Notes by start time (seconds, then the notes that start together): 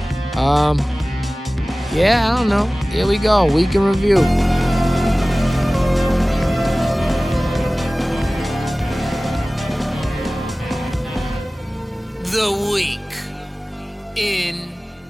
0.00 F3
0.10 C2, kick, closed hi-hat, high conga
0.33 C2 C3, kick, closed hi-hat
0.45 high conga
0.56 G3, closed hi-hat
0.67 C2
0.78 snare, closed hi-hat
0.90 D#3, high conga
1.00 C2 C3, kick, closed hi-hat, low conga
1.23 closed hi-hat, high conga
1.45 C2, closed hi-hat
1.57 A#2, kick, high conga
1.68 C3, snare, open hi-hat
1.80 C3, snare
1.91 G1, snare, closed hi-hat, high conga
2.02 kick
2.13 C2 C3, kick, closed hi-hat
2.25 high conga
2.36 G3, closed hi-hat
2.48 C2, snare
2.58 snare, closed hi-hat
2.70 D#3, high conga
2.81 C2 C3, kick, closed hi-hat, low conga
3.04 kick, closed hi-hat, high conga
3.15 A#1, closed hi-hat
3.38 A#2, high conga
3.49 C3, snare, closed hi-hat
3.60 C3, snare
3.71 F2, kick, closed hi-hat, high conga
3.94 F1 F3, kick, closed hi-hat
4.06 high conga
4.16 C4, closed hi-hat
4.28 F1
4.39 snare, closed hi-hat
4.50 G#3, high conga
4.61 F1 F3, snare, closed hi-hat, low conga
4.73 snare, closed hi-hat
4.84 snare, closed hi-hat, high conga
4.95 snare, closed hi-hat
5.06 F1, snare, closed hi-hat
5.18 D#3, snare, closed hi-hat, high conga
5.29 F3, snare, open hi-hat
5.41 F3, snare
5.52 C2, snare, closed hi-hat, high conga
5.63 kick
5.74 F1 F3, kick, closed hi-hat
5.86 high conga
5.96 C4, closed hi-hat
6.09 F1, snare
6.20 snare, closed hi-hat
6.31 G#3, high conga
6.42 F1 F3, kick, closed hi-hat, low conga
6.65 snare, closed hi-hat, high conga
6.70 snare, closed hi-hat
6.76 snare, closed hi-hat
6.82 snare, closed hi-hat
6.87 F1, closed hi-hat
6.98 D#3, high conga
7.09 F3, snare, closed hi-hat
7.21 F3, snare
7.32 C2, kick, closed hi-hat, high conga
7.55 C3, kick, closed hi-hat
7.77 G3, closed hi-hat
7.99 snare, closed hi-hat
8.11 D#3
8.22 C3, kick, closed hi-hat
8.44 closed hi-hat
8.67 closed hi-hat
8.79 A#2, kick
8.90 C3, snare, open hi-hat
9.01 C3, snare
9.12 snare, closed hi-hat
9.24 snare, closed hi-hat
9.35 C3, kick, closed hi-hat
9.58 G3, closed hi-hat
9.69 snare
9.80 snare, closed hi-hat
9.92 D#3
10.03 C3, kick, closed hi-hat
10.25 snare, closed hi-hat
10.49 closed hi-hat
10.60 A#2
10.71 A#2, snare, closed hi-hat
10.81 C3, snare
10.93 kick, closed hi-hat
11.05 D#3
11.16 F1 F3, snare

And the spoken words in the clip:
Um, yeah, I don't know. Here we go. Week in review. The week in